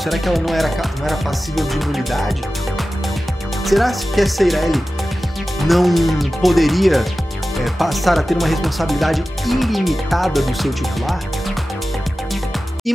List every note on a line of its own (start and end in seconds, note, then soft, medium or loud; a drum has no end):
0.00 12.80 G3 medium
0.00 1.29 F4 medium
0.00 12.80 G4 medium
0.00 1.32 D5 medium
0.00 12.80 D5 medium
0.00 0.73 A#5 medium
0.11 0.44 G1 loud
0.11 0.18 G3 loud
0.11 open hi-hat medium
0.11 shaker medium
0.23 0.27 G1 medium
0.23 cross-stick medium
0.23 snare medium
0.23 closed hi-hat soft
0.23 cowbell soft
0.23 shaker soft
0.36 0.46 G2 medium
0.36 kick loud
0.36 closed hi-hat medium
0.36 shaker soft
0.48 0.81 G1 loud
0.48 snare medium
0.48 closed hi-hat medium
0.48 cowbell medium
0.48 shaker soft
0.59 0.74 A#2 medium
0.59 12.80 C6 medium
0.59 open hi-hat loud
0.59 shaker medium
0.72 0.79 G2 medium
0.72 cross-stick medium
0.72 closed hi-hat soft
0.72 cowbell soft
0.72 shaker soft
0.84 1.17 G1 medium
0.84 0.91 G2 loud
0.84 kick loud
0.84 clap loud
0.84 closed hi-hat medium
0.84 shaker soft
0.97 1.07 F2 medium
0.97 closed hi-hat medium
0.97 shaker soft
1.09 1.16 G2 medium
1.09 open hi-hat medium
1.09 cowbell medium
1.09 shaker medium
1.21 1.31 G2 loud
1.21 kick medium
1.21 shaker soft
1.33 1.66 G1 loud
1.33 12.80 E4 medium
1.33 5.22 A#4 medium
1.33 kick loud
1.33 closed hi-hat medium
1.33 cowbell medium
1.33 shaker soft
1.45 closed hi-hat medium
1.45 shaker soft
1.58 1.64 G2 medium
1.58 open hi-hat loud
1.58 cowbell soft
1.58 shaker medium
1.70 1.80 D1 loud
1.70 1.76 G2 medium
1.70 clap soft
1.70 closed hi-hat soft
1.70 shaker soft
1.82 1.89 G2 medium
1.82 kick loud
1.82 clap loud
1.82 closed hi-hat medium
1.82 shaker soft
1.94 2.01 G3 loud
1.94 closed hi-hat medium
1.94 cowbell medium
1.94 shaker soft
2.06 2.10 G1 medium
2.06 2.39 G1 loud
2.06 open hi-hat medium
2.06 shaker medium
2.19 2.29 G2 medium
2.19 cross-stick medium
2.19 cowbell soft
2.19 shaker soft
2.31 kick loud
2.31 closed hi-hat medium
2.31 shaker soft
2.43 2.76 G1 loud
2.43 2.50 G2 medium
2.43 closed hi-hat medium
2.43 cowbell medium
2.43 shaker soft
2.55 2.62 G2 medium
2.55 open hi-hat loud
2.55 shaker medium
2.67 2.74 G2 medium
2.67 cross-stick medium
2.67 closed hi-hat soft
2.67 cowbell soft
2.67 shaker soft
2.80 3.12 D2 medium
2.80 2.86 G3 loud
2.80 kick loud
2.80 clap loud
2.80 closed hi-hat medium
2.80 shaker soft
2.92 2.96 G1 medium
2.92 closed hi-hat medium
2.92 shaker soft
3.04 3.14 G2 medium
3.04 open hi-hat loud
3.04 cowbell medium
3.04 shaker medium
3.16 kick medium
3.16 snare medium
3.16 closed hi-hat soft
3.16 shaker soft
3.28 3.61 G1 loud
3.28 3.35 G2 medium
3.28 kick loud
3.28 closed hi-hat medium
3.28 cowbell medium
3.28 shaker soft
3.41 3.47 G2 medium
3.41 closed hi-hat medium
3.41 shaker soft
3.53 3.59 G2 medium
3.53 open hi-hat loud
3.53 cowbell soft
3.53 shaker medium
3.65 3.75 D1 medium
3.65 3.72 G3 loud
3.65 clap soft
3.65 closed hi-hat soft
3.65 shaker soft
3.77 3.81 G1 medium
3.77 kick loud
3.77 clap loud
3.77 closed hi-hat medium
3.77 shaker soft
3.89 3.99 G2 medium
3.89 closed hi-hat medium
3.89 cowbell medium
3.89 shaker soft
4.01 4.34 G1 loud
4.01 open hi-hat loud
4.01 shaker medium
4.14 4.20 G2 medium
4.14 cross-stick medium
4.14 cowbell soft
4.14 shaker soft
4.26 4.33 G2 medium
4.26 kick loud
4.26 closed hi-hat medium
4.26 shaker soft
4.38 4.71 G1 loud
4.38 4.45 G2 medium
4.38 closed hi-hat medium
4.38 cowbell medium
4.38 shaker soft
4.50 4.57 G3 loud
4.50 open hi-hat loud
4.50 shaker medium
4.62 4.67 G1 medium
4.62 cross-stick medium
4.62 cowbell soft
4.62 shaker soft
4.75 5.07 D2 medium
4.75 4.85 G2 medium
4.75 kick loud
4.75 clap loud
4.75 closed hi-hat medium
4.75 shaker soft
4.87 closed hi-hat medium
4.87 shaker soft
4.99 5.06 G2 medium
4.99 open hi-hat loud
4.99 cowbell medium
4.99 shaker medium
5.11 5.18 G2 medium
5.11 kick medium
5.11 snare medium
5.11 closed hi-hat soft
5.11 shaker soft
5.23 5.56 G1 loud
5.23 5.30 G2 medium
5.23 9.12 A4 medium
5.23 kick loud
5.23 closed hi-hat medium
5.23 cowbell medium
5.23 shaker soft
5.36 5.42 G3 loud
5.36 closed hi-hat medium
5.36 shaker soft
5.48 5.52 G1 medium
5.48 open hi-hat loud
5.48 cowbell soft
5.48 shaker medium
5.60 5.70 D1 medium
5.60 5.70 G2 medium
5.60 clap soft
5.60 closed hi-hat soft
5.60 shaker soft
5.72 kick loud
5.72 clap loud
5.72 closed hi-hat medium
5.72 shaker soft
5.84 5.91 G2 medium
5.84 closed hi-hat medium
5.84 cowbell medium
5.84 shaker soft
5.97 6.29 G1 loud
5.97 6.03 G2 medium
5.97 open hi-hat loud
5.97 shaker medium
6.09 6.16 G2 medium
6.09 cross-stick medium
6.09 cowbell soft
6.09 shaker soft
6.21 6.28 G3 loud
6.21 kick loud
6.21 closed hi-hat medium
6.21 shaker soft
6.33 6.66 G1 loud
6.33 6.37 G1 medium
6.33 closed hi-hat medium
6.33 cowbell medium
6.33 shaker soft
6.45 6.55 G2 medium
6.45 open hi-hat loud
6.45 shaker medium
6.58 cross-stick medium
6.58 closed hi-hat soft
6.58 cowbell soft
6.58 shaker soft
6.70 7.03 D2 medium
6.70 6.76 G2 medium
6.70 kick loud
6.70 clap loud
6.70 closed hi-hat medium
6.70 shaker soft
6.82 6.89 G2 medium
6.82 closed hi-hat medium
6.82 shaker soft
6.94 7.01 G2 medium
6.94 open hi-hat loud
6.94 cowbell medium
6.94 shaker medium
7.06 7.13 G3 loud
7.06 kick medium
7.06 snare medium
7.06 closed hi-hat soft
7.06 shaker soft
7.19 7.23 G1 medium
7.19 7.51 G1 loud
7.19 kick loud
7.19 closed hi-hat medium
7.19 cowbell medium
7.19 shaker soft
7.31 7.41 G2 medium
7.31 closed hi-hat medium
7.31 shaker soft
7.43 open hi-hat loud
7.43 cowbell soft
7.43 shaker medium
7.55 7.65 D1 medium
7.55 7.62 G2 medium
7.55 clap soft
7.55 closed hi-hat soft
7.55 shaker soft
7.67 7.74 G2 medium
7.67 kick loud
7.67 clap loud
7.67 closed hi-hat medium
7.67 shaker soft
7.80 7.86 G2 medium
7.80 closed hi-hat soft
7.80 cowbell medium
7.80 shaker soft
7.92 8.24 G1 loud
7.92 7.98 G3 loud
7.92 open hi-hat loud
7.92 shaker medium
8.04 8.08 G1 medium
8.04 cross-stick medium
8.04 closed hi-hat soft
8.04 cowbell soft
8.04 shaker soft
8.16 8.26 G2 medium
8.16 kick loud
8.16 closed hi-hat medium
8.16 shaker soft
8.28 8.61 G1 medium
8.28 closed hi-hat soft
8.28 cowbell medium
8.28 shaker soft
8.40 8.54 A#2 medium
8.40 open hi-hat loud
8.40 shaker medium
8.53 8.66 G3 medium
8.53 cross-stick medium
8.53 cowbell soft
8.53 shaker soft
8.65 8.98 G1 loud
8.65 8.69 A#2 medium
8.65 kick loud
8.65 clap loud
8.65 closed hi-hat medium
8.65 shaker soft
8.77 8.87 G2 medium
8.77 closed hi-hat medium
8.77 shaker soft
8.89 8.96 A#2 medium
8.89 open hi-hat loud
8.89 cowbell medium
8.89 shaker medium
9.01 9.08 G3 loud
9.01 kick medium
9.01 snare medium
9.01 shaker soft
9.14 9.46 G1 loud
9.14 9.24 G2 medium
9.14 12.80 A#4 medium
9.14 kick loud
9.14 closed hi-hat medium
9.14 cowbell medium
9.14 shaker soft
9.26 closed hi-hat medium
9.26 shaker soft
9.38 9.45 G2 medium
9.38 open hi-hat loud
9.38 cowbell soft
9.38 shaker medium
9.50 9.60 D1 medium
9.50 9.57 G2 medium
9.50 clap soft
9.50 closed hi-hat soft
9.50 shaker soft
9.62 9.69 G2 medium
9.62 kick loud
9.62 clap loud
9.62 closed hi-hat medium
9.62 shaker soft
9.75 9.81 G3 loud
9.75 closed hi-hat soft
9.75 cowbell medium
9.75 shaker soft
9.87 9.91 G1 medium
9.87 10.20 G1 loud
9.87 open hi-hat medium
9.87 shaker medium
9.99 10.09 G2 medium
9.99 cross-stick medium
9.99 closed hi-hat soft
9.99 cowbell soft
9.99 shaker soft
10.11 kick loud
10.11 closed hi-hat medium
10.11 shaker soft
10.23 10.56 G1 loud
10.23 10.30 G2 medium
10.23 closed hi-hat soft
10.23 cowbell medium
10.23 shaker soft
10.36 10.42 G2 medium
10.36 open hi-hat loud
10.36 shaker medium
10.48 10.55 G2 medium
10.48 cross-stick medium
10.48 cowbell soft
10.48 shaker soft
10.60 10.93 D2 medium
10.60 10.67 G3 loud
10.60 kick loud
10.60 clap loud
10.60 closed hi-hat medium
10.60 shaker soft
10.72 10.76 G1 medium
10.72 closed hi-hat medium
10.72 shaker soft
10.84 10.95 G2 medium
10.84 open hi-hat loud
10.84 cowbell medium
10.84 shaker medium
10.97 kick medium
10.97 snare medium
10.97 closed hi-hat soft
10.97 shaker soft
11.09 11.42 G1 loud
11.09 11.16 G2 medium
11.09 kick loud
11.09 closed hi-hat medium
11.09 cowbell medium
11.09 shaker soft
11.21 11.28 G2 medium
11.21 closed hi-hat medium
11.21 shaker soft
11.33 11.40 G2 medium
11.33 open hi-hat loud
11.33 cowbell soft
11.33 shaker medium
11.45 11.55 D1 loud
11.45 11.52 G3 loud
11.45 clap soft
11.45 closed hi-hat soft
11.45 shaker soft
11.58 11.62 G1 medium
11.58 kick loud
11.58 clap loud
11.58 closed hi-hat medium
11.58 shaker soft
11.70 11.80 G2 medium
11.70 closed hi-hat medium
11.70 cowbell medium
11.70 shaker soft
11.82 12.15 G1 loud
11.82 open hi-hat medium
11.82 shaker medium
11.94 12.01 G2 medium
11.94 cross-stick medium
11.94 closed hi-hat soft
11.94 cowbell soft
11.94 shaker soft
12.06 12.13 G2 medium
12.06 kick loud
12.06 closed hi-hat medium
12.06 shaker soft
12.18 12.51 G1 loud
12.18 12.25 G2 medium
12.18 closed hi-hat medium
12.18 cowbell medium
12.18 shaker soft
12.31 12.37 G3 loud
12.31 open hi-hat loud
12.31 shaker medium
12.43 12.47 G1 medium
12.43 cross-stick medium
12.43 closed hi-hat soft
12.43 cowbell soft
12.43 shaker soft
12.55 12.80 D2 medium
12.55 12.65 G2 medium
12.55 kick loud
12.55 clap loud
12.55 closed hi-hat medium
12.55 shaker soft
12.67 closed hi-hat medium
12.67 shaker soft